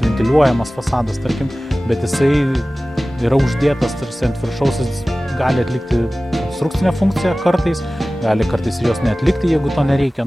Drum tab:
HH |x-x-x-x-x-x-x-x-|x-x-x-x-x-x-x-x-|x-x-x-x-x-x-x-x-|x-x-x-x-x-x-x-x-|
SD |----o-------o---|----o-------o---|----o-------o---|----o-------o---|
T1 |----------------|----------------|----------------|----------------|
T2 |----------------|----------------|----------------|----------------|
FT |----------------|----------------|----------------|----------------|
BD |o-------o-------|o-----o-o-------|o-------o-------|o-------o-------|

HH |x-x-x-x-x-x-x-x-|x-x-x-x-x-x-----|
SD |----o-------o---|----o-------o---|
T1 |----------------|-------------o--|
T2 |----------------|--------------o-|
FT |----------------|---------------o|
BD |o-------o-------|o-----o-o-------|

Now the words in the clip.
ventiliuojamas fasadas, tarkim, bet jisai yra uždėtas tarsi ant viršaus, jis gali atlikti konstrukcinę funkciją kartais, gali kartais jos neatlikti, jeigu to nereikia,